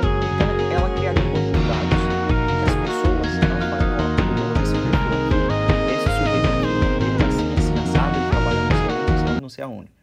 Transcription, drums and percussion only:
0.03 kick, closed hi-hat
0.22 open hi-hat
0.40 kick, snare, closed hi-hat
0.59 open hi-hat
0.78 kick, closed hi-hat
0.97 open hi-hat
1.16 kick, snare, closed hi-hat
1.35 open hi-hat
1.54 kick, crash, ride
1.73 open hi-hat
1.91 kick, snare, ride
2.10 open hi-hat
2.29 kick, ride
2.48 open hi-hat
2.67 kick, snare, ride
2.87 open hi-hat
3.05 kick, ride
3.24 open hi-hat
3.42 kick, snare, ride
3.61 open hi-hat
3.80 kick, ride
3.99 open hi-hat
4.18 kick, snare, ride
4.37 open hi-hat
4.55 kick, ride
4.74 open hi-hat
4.93 kick, snare, ride
5.12 open hi-hat
5.31 kick, ride
5.50 open hi-hat
5.69 kick, snare, ride
5.88 open hi-hat
6.06 kick, ride
6.26 open hi-hat
6.44 kick, snare, ride
6.63 open hi-hat
6.82 kick, ride
7.01 open hi-hat
7.20 kick, snare, ride
7.39 open hi-hat
7.57 kick, ride
7.76 open hi-hat
7.95 kick, snare, ride
8.14 open hi-hat
8.32 kick, ride
8.51 open hi-hat
8.70 kick, snare, ride
8.89 open hi-hat
9.08 kick, ride
9.27 open hi-hat

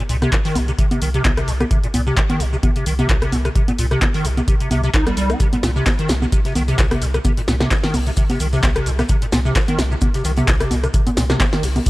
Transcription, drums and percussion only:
0.09 open hi-hat, shaker
0.22 cross-stick, closed hi-hat, high conga, shaker
0.32 kick, clap, closed hi-hat, shaker
0.45 open hi-hat, shaker
0.55 open hi-hat, high conga, shaker
0.68 closed hi-hat, shaker
0.79 kick, closed hi-hat, shaker
0.91 closed hi-hat, high conga, shaker
1.02 open hi-hat, shaker
1.14 closed hi-hat, shaker
1.25 kick, clap, closed hi-hat, high conga, shaker
1.37 cross-stick, closed hi-hat, shaker
1.48 open hi-hat, shaker
1.60 cross-stick, closed hi-hat, high conga, shaker
1.71 kick, closed hi-hat, shaker
1.84 closed hi-hat, shaker
1.94 open hi-hat, high conga, shaker
2.07 shaker
2.17 kick, clap, closed hi-hat, shaker
2.30 closed hi-hat, high conga, shaker
2.40 open hi-hat, shaker
2.53 shaker
2.63 kick, closed hi-hat, high conga, shaker
2.76 closed hi-hat, shaker
2.86 open hi-hat, shaker
2.99 closed hi-hat, high conga, shaker
3.09 kick, clap, closed hi-hat, shaker
3.22 cross-stick, closed hi-hat, shaker
3.32 open hi-hat, high conga, shaker
3.45 cross-stick, closed hi-hat, shaker
3.55 kick, closed hi-hat, shaker
3.68 closed hi-hat, high conga, shaker
3.79 open hi-hat, shaker
3.91 cross-stick, closed hi-hat, shaker
4.02 kick, clap, closed hi-hat, high conga, shaker
4.14 open hi-hat, shaker
4.25 open hi-hat, shaker
4.37 closed hi-hat, high conga, shaker
4.48 kick, closed hi-hat, shaker
4.60 closed hi-hat, shaker
4.71 open hi-hat, high conga, shaker
4.84 closed hi-hat, shaker
4.94 kick, clap, closed hi-hat, shaker
5.07 cross-stick, closed hi-hat, high conga, shaker
5.17 open hi-hat, shaker
5.30 cross-stick, closed hi-hat, shaker
5.40 kick, closed hi-hat, shaker
5.53 closed hi-hat, high conga, shaker
5.63 snare, open hi-hat, shaker
5.76 shaker
5.86 kick, snare, clap, closed hi-hat, high conga, shaker
5.99 closed hi-hat, shaker
6.09 snare, open hi-hat, shaker
6.22 high conga, shaker
6.32 kick, closed hi-hat, shaker
6.45 snare, closed hi-hat, shaker
6.55 snare, open hi-hat, high conga, shaker
6.68 closed hi-hat, shaker
6.78 kick, snare, clap, closed hi-hat, shaker
6.91 cross-stick, closed hi-hat, high conga, shaker
7.02 open hi-hat, shaker
7.14 cross-stick, closed hi-hat, shaker
7.25 kick, closed hi-hat, high conga, shaker
7.37 closed hi-hat, shaker
7.48 snare, open hi-hat, shaker
7.60 cross-stick, snare, closed hi-hat, high conga, shaker
7.71 kick, snare, clap, closed hi-hat, shaker
7.84 snare, open hi-hat, shaker
7.94 open hi-hat, high conga, shaker
8.07 closed hi-hat, shaker
8.17 kick, closed hi-hat, shaker
8.30 snare, closed hi-hat, high conga, shaker
8.39 open hi-hat, shaker
8.53 snare, closed hi-hat, shaker
8.63 kick, snare, clap, closed hi-hat, high conga, shaker
8.76 cross-stick, closed hi-hat, shaker
8.86 open hi-hat, shaker
8.99 cross-stick, snare, closed hi-hat, high conga, shaker
9.09 kick, closed hi-hat, shaker
9.22 closed hi-hat, shaker
9.32 snare, open hi-hat, high conga, shaker
9.45 shaker
9.55 kick, snare, clap, closed hi-hat, shaker
9.68 closed hi-hat, high conga, shaker
9.79 snare, open hi-hat, shaker
9.92 shaker
10.01 kick, closed hi-hat, high conga, shaker
10.14 snare, closed hi-hat, shaker
10.24 snare, open hi-hat, shaker
10.37 closed hi-hat, high conga, shaker
10.48 kick, snare, clap, closed hi-hat, shaker
10.60 cross-stick, closed hi-hat, shaker
10.71 open hi-hat, high conga, shaker
10.84 cross-stick, closed hi-hat, shaker
10.94 kick, closed hi-hat, shaker
11.07 closed hi-hat, high conga, shaker
11.17 snare, open hi-hat, shaker
11.30 cross-stick, snare, closed hi-hat, shaker
11.40 kick, snare, clap, closed hi-hat, high conga, shaker
11.53 snare, open hi-hat, shaker
11.63 open hi-hat, shaker
11.76 closed hi-hat, high conga, shaker
11.86 kick, closed hi-hat, shaker

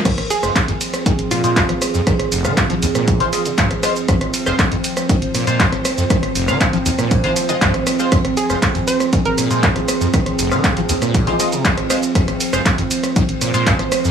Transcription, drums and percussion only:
0.05 kick, cross-stick, closed hi-hat, crash, ride, shaker
0.18 cross-stick, closed hi-hat
0.30 snare, open hi-hat, ride, shaker
0.43 cross-stick, shaker
0.56 kick, cross-stick, snare, clap, closed hi-hat, ride, shaker
0.68 snare, closed hi-hat
0.81 open hi-hat, ride, shaker
0.94 cross-stick, snare, closed hi-hat, shaker
1.06 kick, closed hi-hat, ride, shaker
1.19 closed hi-hat
1.31 cross-stick, open hi-hat, ride, shaker
1.44 closed hi-hat, ride, shaker
1.56 kick, snare, clap, closed hi-hat, ride, shaker
1.69 cross-stick, closed hi-hat
1.82 cross-stick, open hi-hat, ride, shaker
1.94 snare, shaker
2.07 kick, cross-stick, closed hi-hat, ride, shaker
2.20 cross-stick, closed hi-hat
2.32 open hi-hat, ride, shaker
2.45 cross-stick, shaker
2.57 kick, cross-stick, snare, clap, closed hi-hat, ride, shaker
2.70 closed hi-hat, ride
2.82 open hi-hat, ride, shaker
2.95 cross-stick, closed hi-hat, shaker
3.08 kick, closed hi-hat, ride, shaker
3.20 snare, closed hi-hat
3.33 cross-stick, open hi-hat, ride, shaker
3.45 closed hi-hat, shaker
3.57 kick, snare, clap, closed hi-hat, ride, shaker
3.71 cross-stick, closed hi-hat
3.83 cross-stick, open hi-hat, ride, shaker
3.96 shaker
4.08 kick, cross-stick, closed hi-hat, ride, shaker
4.21 cross-stick, closed hi-hat
4.34 snare, open hi-hat, ride, shaker
4.46 cross-stick, shaker
4.59 kick, cross-stick, snare, clap, closed hi-hat, ride, shaker
4.72 snare, closed hi-hat
4.84 open hi-hat, ride, shaker
4.97 cross-stick, snare, closed hi-hat, shaker
5.09 kick, closed hi-hat, ride, shaker
5.22 closed hi-hat
5.35 cross-stick, open hi-hat, ride, shaker
5.47 closed hi-hat, ride, shaker
5.60 kick, snare, clap, closed hi-hat, ride, shaker
5.73 cross-stick, closed hi-hat
5.85 cross-stick, open hi-hat, ride, shaker
5.98 snare, shaker
6.10 kick, cross-stick, closed hi-hat, ride, shaker
6.23 cross-stick, closed hi-hat
6.35 open hi-hat, ride, shaker
6.48 cross-stick, shaker
6.61 kick, cross-stick, snare, clap, closed hi-hat, ride, shaker
6.73 closed hi-hat, ride
6.86 open hi-hat, ride, shaker
6.99 cross-stick, closed hi-hat, shaker
7.11 kick, closed hi-hat, ride, shaker
7.24 snare, closed hi-hat
7.36 cross-stick, open hi-hat, ride, shaker
7.49 closed hi-hat, shaker
7.61 kick, snare, clap, closed hi-hat, ride, shaker
7.74 cross-stick, closed hi-hat
7.87 cross-stick, open hi-hat, ride, shaker
7.99 shaker
8.12 kick, cross-stick, closed hi-hat, ride, shaker
8.25 cross-stick, closed hi-hat
8.37 snare, open hi-hat, ride, shaker
8.50 cross-stick, shaker
8.62 kick, cross-stick, snare, clap, closed hi-hat, ride, shaker
8.75 snare, closed hi-hat
8.87 open hi-hat, ride, shaker
9.00 cross-stick, snare, closed hi-hat, shaker
9.13 kick, closed hi-hat, ride, shaker
9.25 closed hi-hat
9.38 cross-stick, open hi-hat, ride, shaker
9.51 closed hi-hat, ride, shaker
9.63 kick, snare, clap, closed hi-hat, ride, shaker
9.76 cross-stick, closed hi-hat
9.88 cross-stick, open hi-hat, ride, shaker
10.01 snare, shaker
10.13 kick, cross-stick, closed hi-hat, ride, shaker
10.26 cross-stick, closed hi-hat
10.39 open hi-hat, ride, shaker
10.52 cross-stick, shaker
10.64 kick, cross-stick, snare, clap, closed hi-hat, ride, shaker
10.77 closed hi-hat, ride
10.89 open hi-hat, ride, shaker
11.02 cross-stick, closed hi-hat, shaker
11.14 kick, closed hi-hat, ride, shaker
11.27 snare, closed hi-hat
11.40 cross-stick, open hi-hat, ride, shaker
11.52 closed hi-hat, shaker
11.65 kick, snare, clap, closed hi-hat, ride, shaker
11.78 cross-stick, closed hi-hat
11.90 cross-stick, open hi-hat, ride, shaker
12.03 shaker
12.15 kick, cross-stick, closed hi-hat, ride, shaker
12.28 cross-stick, closed hi-hat
12.40 snare, open hi-hat, ride, shaker
12.53 cross-stick, shaker
12.66 kick, cross-stick, snare, clap, closed hi-hat, ride, shaker
12.78 snare, closed hi-hat
12.91 open hi-hat, ride, shaker
13.03 cross-stick, snare, closed hi-hat, shaker
13.16 kick, closed hi-hat, ride, shaker
13.29 closed hi-hat
13.41 cross-stick, open hi-hat, ride, shaker
13.54 closed hi-hat, ride, shaker
13.67 kick, snare, clap, closed hi-hat, ride, shaker
13.79 cross-stick, closed hi-hat
13.91 cross-stick, open hi-hat, ride, shaker
14.04 snare, shaker

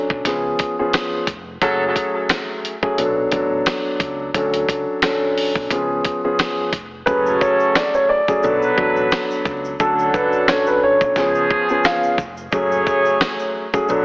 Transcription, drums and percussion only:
0.10 kick
0.25 kick, snare, closed hi-hat
0.59 kick, closed hi-hat
0.93 snare, closed hi-hat
1.27 kick, closed hi-hat
1.62 kick, closed hi-hat
1.96 kick, closed hi-hat
2.29 snare, closed hi-hat
2.65 closed hi-hat
2.83 kick
2.98 closed hi-hat
3.32 kick, closed hi-hat
3.66 snare, closed hi-hat
4.00 kick, closed hi-hat
4.34 kick, closed hi-hat
4.54 closed hi-hat
4.69 kick, closed hi-hat
5.02 snare, closed hi-hat
5.38 open hi-hat
5.56 kick
5.70 kick, closed hi-hat
6.04 kick, closed hi-hat
6.39 snare, closed hi-hat
6.73 kick, closed hi-hat
7.07 kick, shaker
7.26 shaker
7.41 kick, shaker
7.60 shaker
7.75 snare, shaker
7.94 shaker
8.28 kick, shaker
8.43 shaker
8.62 shaker
8.78 kick
8.96 shaker
9.12 snare, shaker
9.31 shaker
9.45 kick, shaker
9.65 shaker
9.80 kick, shaker
9.99 shaker
10.14 kick, shaker
10.33 shaker
10.48 snare, shaker
10.67 shaker
11.01 kick, shaker
11.16 kick, snare, shaker
11.35 shaker
11.50 kick
11.69 shaker
11.84 snare, shaker
12.03 shaker
12.18 kick, shaker
12.37 shaker
12.52 kick, shaker
12.72 shaker
12.87 kick, shaker
13.05 shaker
13.21 snare, shaker
13.39 shaker
13.74 kick, shaker
13.89 shaker

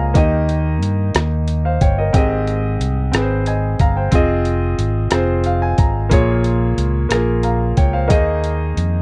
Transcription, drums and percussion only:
0.15 kick, closed hi-hat
0.49 closed hi-hat
0.82 closed hi-hat
1.15 cross-stick, closed hi-hat
1.48 closed hi-hat
1.81 kick, closed hi-hat
2.14 kick, closed hi-hat
2.47 closed hi-hat
2.81 closed hi-hat
3.13 cross-stick, closed hi-hat
3.46 closed hi-hat
3.79 kick, closed hi-hat
4.12 kick, closed hi-hat
4.45 closed hi-hat
4.79 closed hi-hat
5.11 cross-stick, closed hi-hat
5.44 closed hi-hat
5.78 kick, closed hi-hat
6.11 kick, closed hi-hat
6.44 closed hi-hat
6.78 closed hi-hat
7.11 cross-stick, closed hi-hat
7.43 closed hi-hat
7.77 kick, closed hi-hat
8.10 kick, closed hi-hat
8.44 closed hi-hat
8.77 closed hi-hat

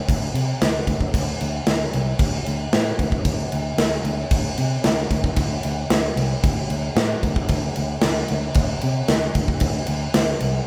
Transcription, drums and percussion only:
0.09 kick, crash
0.35 crash
0.62 snare, crash
0.87 kick, crash
1.01 kick
1.14 kick, crash
1.41 crash
1.67 snare, crash
1.93 crash
2.19 kick, crash
2.46 crash
2.73 snare, crash
2.99 kick, crash
3.12 kick
3.25 kick, crash
3.52 crash
3.78 snare, crash
4.05 crash
4.31 kick, crash
4.58 crash
4.84 snare, crash
5.11 kick, crash
5.24 kick
5.36 kick, crash
5.63 crash
5.90 snare, crash
6.17 crash
6.44 kick, crash
6.70 crash
6.96 snare, crash
7.23 kick, crash
7.36 kick
7.48 kick, crash
7.76 crash
8.01 snare, crash
8.28 crash
8.54 kick, crash
8.81 crash
9.08 snare, crash
9.35 kick, crash
9.48 kick
9.60 kick, crash
9.87 crash
10.14 snare, crash
10.40 crash

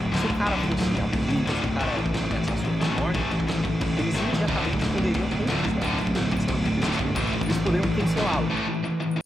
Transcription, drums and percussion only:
0.14 snare, crash
0.30 kick, crash
0.47 kick, crash
0.63 crash
0.72 kick
0.81 snare, crash
0.97 kick, crash
1.13 kick, crash
1.30 crash
1.47 snare, crash
1.64 kick, crash
1.81 kick, crash
1.98 crash
2.06 kick
2.14 snare, crash
2.31 kick, crash
2.48 kick, crash
2.65 crash
2.81 snare, crash
2.98 kick, crash
3.14 kick, crash
3.31 crash
3.40 kick
3.48 snare, crash
3.65 kick, crash
3.81 kick, crash
3.99 crash
4.16 snare
4.33 snare
4.48 kick, crash
4.65 crash
4.73 kick
4.81 snare, crash
4.98 kick, crash
5.14 kick, crash
5.31 crash
5.47 snare, crash
5.64 kick, crash
5.81 kick, crash
5.98 crash
6.07 kick
6.15 snare, crash
6.31 kick, crash
6.48 kick, crash
6.65 crash
6.82 snare, crash
6.99 kick, crash
7.16 kick, crash
7.33 crash
7.41 kick
7.50 snare, crash
7.67 kick, crash
7.83 kick, crash
8.00 crash
8.17 snare, crash
8.34 kick, crash

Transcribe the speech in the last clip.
Se o cara fosse abusivo, se o cara ameaçasse outro de morte, eles imediatamente poderiam, antes da cultura do cancelamento existir, eles poderiam cancelá-lo.